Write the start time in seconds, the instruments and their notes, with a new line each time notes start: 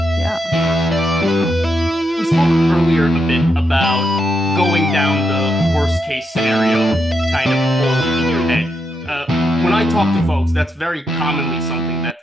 Already playing: distorted electric guitar E2, lead electric guitar E5
0.52 distorted electric guitar E2 E3
0.92 lead electric guitar D5
1.22 distorted electric guitar G2 G3
1.28 lead electric guitar B4
1.43 distorted electric guitar E2
1.64 lead electric guitar E4
2.32 distorted electric guitar E2 E3
3.42 distorted electric guitar E2
3.81 distorted electric guitar G2 G3, lead electric guitar B5
4.19 lead electric guitar A5
4.57 lead electric guitar G5
4.92 lead electric guitar E5
5.61 distorted electric guitar E2
6.36 distorted electric guitar A2 A3, lead electric guitar E5
6.75 lead electric guitar D5
6.92 distorted electric guitar E2
7.12 lead electric guitar E5
7.46 distorted electric guitar C3 C4, lead electric guitar D5
7.83 lead electric guitar B4
8.00 distorted electric guitar E2 E3
8.55 distorted electric guitar E2
9.29 distorted electric guitar E2 E3
9.99 distorted electric guitar G2 G3
10.18 distorted electric guitar E2
11.07 distorted electric guitar E2 E3